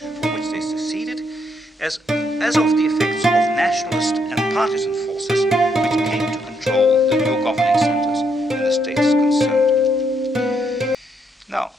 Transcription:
Already playing: D4
0.23 D#4
2.09 D4
2.54 D#4
3.00 G4
3.24 F4
3.92 D#4
4.37 G4
5.30 G4
5.51 F4
5.76 D#4
5.84 D#4
5.91 D#4
5.98 D#4
6.06 D#4
6.13 D#4
6.20 D#4
6.28 D#4
6.66 C4
7.12 D#4
7.19 D4
7.25 D#4
7.58 F4
7.74 D#4
7.81 D4
8.50 C4
8.97 D4
9.41 C4
10.35 B3
10.80 C4

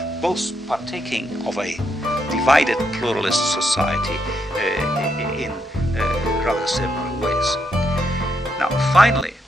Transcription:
Already playing: E2 E5
0.30 G#3 B3 E4
0.80 B2
1.29 G#3 B3 E4
1.78 D2 D3, darbuka dum
2.03 B4 D5, darbuka tek
2.15 A4 C5, darbuka tek
2.28 C4 D4 F4 A4, darbuka tek
2.41 darbuka tek
2.53 G#4 B4, darbuka tek
2.78 A1 A3 A4 C5, darbuka tek
3.03 darbuka tek
3.15 darbuka tek
3.28 C4 D4 F4 A4 D5, darbuka tek
3.40 darbuka tek
3.52 darbuka tek
3.76 G1 G3 B4, darbuka dum
3.81 D5
4.02 A4, darbuka tek
4.07 C5
4.14 darbuka tek
4.26 G4 A4 B4, darbuka tek
4.38 darbuka tek
4.51 A4, darbuka tek
4.55 C5
4.76 D2 D3 B4 D5, darbuka tek
4.94 C#5 F5
5.01 B4 E5, darbuka tek
5.13 darbuka tek
5.24 G4 A4 B4, darbuka tek
5.37 darbuka tek
5.50 darbuka tek
5.74 E1 E3, darbuka dum
6.00 B4 D5, darbuka tek
6.12 A4 C5, darbuka tek
6.23 E4 G#4 A4 B4, darbuka tek
6.36 darbuka tek
6.48 G#4 B4, darbuka tek
6.72 B1 B2 G#4 C5, darbuka tek
6.97 darbuka tek
7.09 darbuka tek
7.21 E4 G#4 B4 D5, darbuka tek
7.34 darbuka tek
7.47 darbuka tek
7.71 F1 F3 A4 D5, darbuka dum
7.84 darbuka tek
7.96 A4 C5, darbuka tek
8.20 F4 A4 C5, darbuka tek
8.33 darbuka tek
8.45 A4 C5, darbuka tek
8.58 darbuka tek
8.70 C2 C3 A4 D5, darbuka tek
8.95 C5 E5, darbuka tek

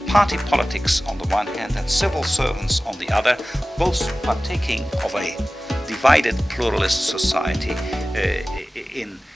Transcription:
Already playing: B3 D4 F#4 A4 C#5
0.08 B1, shaker
0.16 D2, kick, snare, open hi-hat
0.31 B1 B3 D4 F#4 A4, high bongo, shaker
0.39 clap, closed hi-hat, shaker
0.54 B1 B3 D4 F#4 A4, snare, closed hi-hat, shaker
0.62 open hi-hat, high bongo
0.77 closed hi-hat, shaker
0.85 E1 E4 F#4 A4, kick, closed hi-hat, shaker
1.00 shaker
1.06 B4 F#5, open hi-hat
1.24 kick, closed hi-hat, shaker
1.31 clap, closed hi-hat, shaker
1.47 C#4 D4 F#4 A4, shaker
1.54 open hi-hat, high bongo
1.69 E1, snare, shaker
1.78 closed hi-hat, shaker
1.93 shaker
2.01 E2 C#4 D4 F#4 A4, kick, snare, open hi-hat
2.16 shaker
2.23 clap, closed hi-hat, shaker
2.39 E1, closed hi-hat, shaker
2.47 open hi-hat
2.62 D1, closed hi-hat, shaker
2.70 E4 F#4 G#4 C#5, kick, closed hi-hat, shaker
2.85 shaker
2.93 C#5, open hi-hat
3.08 E5, kick, closed hi-hat, shaker
3.16 clap, closed hi-hat, shaker
3.31 shaker
3.39 open hi-hat, high bongo
3.54 F#1, snare, shaker
3.62 E5, closed hi-hat, shaker
3.77 F#1, shaker
3.85 A1 B4, kick, snare, open hi-hat
4.00 F#1 A3 E4 F#4 G#4 B4, high bongo, shaker
4.08 clap, closed hi-hat, shaker
4.24 C#2 A3 E4 F#4 G#4, snare, closed hi-hat, shaker
4.31 C#4 B4, open hi-hat, high bongo
4.47 closed hi-hat, shaker
4.52 G#5, kick, closed hi-hat, shaker
4.70 E5, shaker
4.78 open hi-hat
4.92 C#5, kick, closed hi-hat, shaker
5.01 clap, closed hi-hat, shaker
5.15 B3 C#4 E4 G#4, shaker
5.24 open hi-hat, high bongo
5.38 C#2, snare, shaker
5.47 closed hi-hat, shaker
5.62 shaker
5.70 B3 C#4 E4 G#4, kick, snare, open hi-hat
5.85 shaker
5.92 clap, closed hi-hat, shaker
6.08 E2, closed hi-hat, shaker
6.16 B3 D4 F#4 A4, open hi-hat
6.30 B1 F#4, closed hi-hat, shaker
6.39 kick, closed hi-hat, shaker
6.54 shaker
6.61 D4, open hi-hat
6.77 E5, kick, closed hi-hat, shaker
6.85 clap, closed hi-hat, shaker
7.01 shaker
7.08 open hi-hat, high bongo
7.23 B1, snare, shaker
7.31 E5, closed hi-hat, shaker
7.47 B1, shaker
7.54 D2, kick, snare, open hi-hat
7.70 B1 B3 D4 F#4 A4 E5, high bongo, shaker
7.78 E5, clap, closed hi-hat, shaker
7.93 B1 B3 D4 F#4 A4 F#5, snare, closed hi-hat, shaker
8.01 open hi-hat, high bongo
8.16 closed hi-hat, shaker
8.24 E1 D4 E4, kick, closed hi-hat, shaker
8.39 B4, shaker
8.47 A5, open hi-hat

